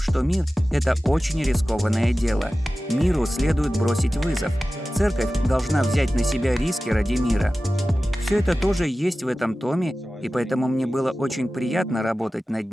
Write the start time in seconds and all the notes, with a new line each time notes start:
Already playing: D1
0.08 kick, shaker
0.22 D2
0.33 shaker
0.47 shaker
0.57 kick, shaker
0.71 D2
0.81 shaker
0.96 shaker
1.06 G1 D3 A#3 G4 D5, kick, shaker
1.20 closed hi-hat
1.30 shaker
1.44 G1, closed hi-hat, shaker
1.54 kick, shaker
1.68 closed hi-hat
1.79 G2, shaker
1.93 closed hi-hat, shaker
2.03 kick, shaker
2.17 G1, closed hi-hat
2.28 shaker
2.42 finger snap, closed hi-hat, shaker
2.52 kick, shaker
2.66 D1, finger snap
2.76 shaker
2.90 closed hi-hat, shaker
3.01 G1, kick, shaker
3.14 closed hi-hat
3.25 shaker
3.39 G1, closed hi-hat, shaker
3.50 kick, shaker
3.64 closed hi-hat
3.74 G2, shaker
3.88 closed hi-hat, shaker
3.98 kick, shaker
4.12 G1, closed hi-hat
4.22 finger snap, shaker
4.37 finger snap, closed hi-hat, shaker
4.47 kick, shaker
4.61 D1, finger snap
4.72 shaker
4.86 closed hi-hat, shaker
4.96 G1 F4, kick, shaker
5.10 closed hi-hat
5.21 shaker
5.35 G1, closed hi-hat, shaker
5.45 kick, shaker
5.59 closed hi-hat
5.69 G2, shaker
5.84 closed hi-hat, shaker
5.94 kick, shaker
6.08 G1, closed hi-hat
6.18 shaker
6.32 finger snap, closed hi-hat, shaker
6.42 kick, shaker
6.56 D1, finger snap
6.67 shaker
6.81 closed hi-hat, shaker
6.91 G1, kick, shaker
7.06 closed hi-hat
7.16 shaker
7.30 G1, closed hi-hat, shaker
7.40 kick, shaker
7.55 closed hi-hat
7.64 G2, shaker
7.79 closed hi-hat, shaker
7.89 kick, shaker
8.03 G1, closed hi-hat
8.13 finger snap, shaker
8.28 finger snap, closed hi-hat, shaker
8.38 kick, shaker
8.52 G1, finger snap, closed hi-hat
8.62 finger snap, shaker
8.77 closed hi-hat, shaker
8.86 D3 A3 F4 C5, shaker
9.12 shaker
9.26 shaker
9.35 clap
9.60 shaker
9.74 shaker
9.84 shaker
10.09 shaker
10.23 shaker
10.33 clap
10.58 shaker
10.72 shaker
10.82 shaker
11.06 shaker
11.21 shaker
11.30 clap
11.55 shaker
11.69 shaker
11.79 shaker
11.93 clap
12.04 shaker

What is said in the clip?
что мир— это очень рискованное дело. Миру следует бросить вызов. Церковь должна взять на себя риски ради мира. Все это тоже есть в этом томе, и поэтому мне было очень приятно работать над